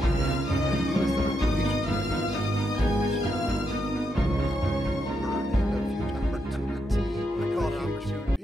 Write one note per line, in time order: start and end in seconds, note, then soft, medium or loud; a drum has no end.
0.00 0.44 C#2 medium
0.00 1.37 D#3 medium
0.00 1.42 C#4 medium
0.00 0.11 D#4 medium
0.00 0.48 F4 medium
0.00 0.11 F4 medium
0.00 0.49 F5 loud
0.00 0.50 F6 loud
0.00 taiko medium
0.04 0.45 C#3 loud
0.26 0.34 D#4 medium
0.26 0.34 F4 medium
0.49 0.90 C#2 medium
0.49 0.90 C#3 medium
0.49 0.57 D#4 medium
0.49 0.95 D#4 medium
0.49 0.57 F4 medium
0.49 0.95 D#5 loud
0.49 0.94 D#6 loud
0.49 taiko low-mid medium
0.72 0.80 D#4 medium
0.72 0.80 F4 medium
0.72 taiko high medium
0.94 1.36 C#2 loud
0.94 1.36 C#2 medium
0.94 1.36 C#3 medium
0.94 1.42 C#4 medium
0.94 1.02 D#4 medium
0.94 1.03 F4 medium
0.94 1.41 C#5 medium
0.94 1.41 C#6 loud
0.94 taiko high medium
1.18 1.26 D#4 medium
1.18 1.26 F4 medium
1.18 taiko low loud
1.40 1.81 G#1 medium
1.40 1.82 G#1 medium
1.40 1.82 G#2 medium
1.40 4.12 D#3 medium
1.40 1.49 B3 medium
1.40 4.12 B3 medium
1.40 1.49 D#4 medium
1.40 1.86 D#4 medium
1.40 1.86 D#5 loud
1.40 1.87 D#6 loud
1.40 taiko medium
1.64 1.72 B3 medium
1.64 1.72 D#4 medium
1.85 2.27 G#1 medium
1.85 2.28 G#2 medium
1.85 1.95 B3 medium
1.85 1.95 D#4 medium
1.85 2.32 F4 medium
1.85 2.32 F5 loud
1.85 2.32 F6 loud
1.85 taiko low-mid medium
2.10 2.18 B3 medium
2.10 2.18 D#4 medium
2.10 taiko medium
2.32 2.73 G#1 medium
2.32 2.67 G#1 medium
2.32 2.73 G#2 medium
2.32 2.41 B3 medium
2.32 2.41 D#4 medium
2.32 2.79 D#4 medium
2.32 2.79 D#5 medium
2.32 2.78 D#6 loud
2.56 2.64 B3 medium
2.56 2.64 D#4 medium
2.78 3.19 G#1 medium
2.78 3.20 G#1 medium
2.78 3.19 G#2 medium
2.78 2.87 B3 medium
2.78 2.87 D#4 medium
2.78 3.25 G#4 medium
2.78 3.24 G#5 loud
2.78 3.24 G#6 loud
2.78 taiko medium
3.02 3.10 B3 medium
3.02 3.10 D#4 medium
3.24 3.65 G#1 medium
3.24 3.65 G#2 medium
3.24 3.32 B3 medium
3.24 3.32 D#4 medium
3.24 3.71 F4 medium
3.24 3.70 F5 medium
3.24 3.70 F6 loud
3.24 taiko low-mid medium
3.47 3.55 B3 medium
3.47 3.56 D#4 medium
3.47 taiko medium
3.69 4.10 G#1 medium
3.69 4.11 G#1 medium
3.69 4.10 G#2 medium
3.69 3.78 B3 medium
3.69 4.01 D#4 medium
3.69 3.78 D#4 medium
3.69 4.16 D#5 medium
3.69 4.16 D#6 medium
3.94 4.02 B3 medium
3.94 4.02 D#4 medium
4.15 4.56 C#2 medium
4.15 4.57 C#2 medium
4.15 4.57 C#3 medium
4.15 6.68 F3 medium
4.15 5.05 C#4 medium
4.15 4.23 D#4 medium
4.15 6.68 D#4 medium
4.15 4.23 F4 medium
4.15 5.06 C#5 medium
4.15 5.05 C#6 medium
4.15 taiko medium
4.39 4.47 D#4 medium
4.39 4.47 F4 medium
4.61 5.02 C#2 medium
4.61 5.02 C#3 medium
4.61 4.70 D#4 soft
4.61 4.70 F4 medium
4.61 taiko low-mid medium
4.85 4.93 D#4 medium
4.85 4.93 F4 soft
4.85 taiko medium
5.05 5.47 C#2 medium
5.05 5.48 C#2 medium
5.05 5.48 C#3 medium
5.05 5.51 A#3 medium
5.05 5.15 D#4 soft
5.05 5.15 F4 soft
5.05 5.53 A#4 medium
5.05 5.53 A#5 medium
5.30 5.38 D#4 soft
5.30 5.38 F4 soft
5.52 5.93 C#2 medium
5.52 5.94 C#3 medium
5.52 6.43 G#3 medium
5.52 5.61 D#4 medium
5.52 5.60 F4 medium
5.52 6.65 G#4 medium
5.52 6.69 G#5 medium
5.52 taiko medium
5.76 5.84 D#4 soft
5.76 5.84 F4 soft
5.98 6.39 C#2 medium
5.98 6.40 C#3 medium
5.98 6.08 D#4 soft
5.98 6.07 F4 soft
5.98 taiko low-mid medium
6.22 6.30 D#4 soft
6.22 6.30 F4 soft
6.22 taiko medium
6.44 6.85 C#2 medium
6.44 6.86 C#3 medium
6.44 6.87 G#3 medium
6.44 6.53 D#4 soft
6.44 6.52 F4 soft
6.67 6.75 D#4 soft
6.67 6.75 F4 soft
6.89 6.99 G#1 medium
6.89 6.99 G#2 medium
6.89 7.81 F4 medium
6.89 7.11 G#4 medium
6.89 7.33 G#4 medium
6.89 7.11 B4 medium
6.89 7.11 D#5 soft
6.89 taiko medium
7.12 7.22 G#1 medium
7.12 7.22 G#2 medium
7.12 7.35 G#4 soft
7.12 7.35 B4 soft
7.12 7.35 D#5 soft
7.36 7.44 G#1 medium
7.36 7.45 G#2 soft
7.36 7.58 G#4 soft
7.36 7.57 B4 medium
7.36 7.82 C#5 medium
7.36 7.58 D#5 soft
7.58 7.67 G#1 medium
7.58 7.67 G#2 medium
7.58 7.81 G#4 soft
7.58 7.81 B4 soft
7.58 7.81 D#5 soft
7.58 taiko medium
7.80 7.89 G#1 medium
7.80 7.91 G#2 medium
7.80 8.27 D#4 medium
7.80 8.04 G#4 soft
7.80 8.28 B4 medium
7.80 8.03 B4 soft
7.80 8.04 D#5 soft
8.04 8.12 G#1 medium
8.04 8.13 G#2 soft
8.04 8.27 G#4 soft
8.04 8.27 B4 soft
8.04 8.27 D#5 soft
8.24 8.34 C#2 medium
8.24 8.36 C#3 medium
8.24 8.36 C#4 medium
8.24 8.36 G#4 medium
8.24 8.36 A#4 medium
8.24 8.36 C#5 soft
8.24 8.36 F5 soft
8.24 taiko medium